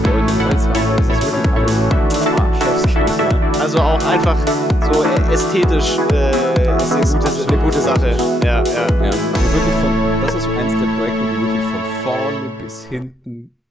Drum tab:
CC |--------|--------|--------|--------|
HH |-o-o-o-o|-o-o-o-o|-o-o-o-o|-o-o-o-o|
SD |--------|--------|--------|--------|
BD |o-o-o-o-|o-o-o-o-|o-o-o-o-|o-o-o-o-|

CC |--------|x-------|--------|
HH |-o-o-o-o|--------|--------|
SD |--------|----r---|--------|
BD |o-o-o-o-|o-------|--------|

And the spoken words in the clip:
goldenen Holzrahmen. Es ist wirklich alles muah, Chefskiss, ja. Also auch einfach so ästhetisch äh, eine, gute, eine gute Sache. Ja, ja. Ja, also wirklich von, das ist eins der Projekte, die wirklich von vorne bis hinten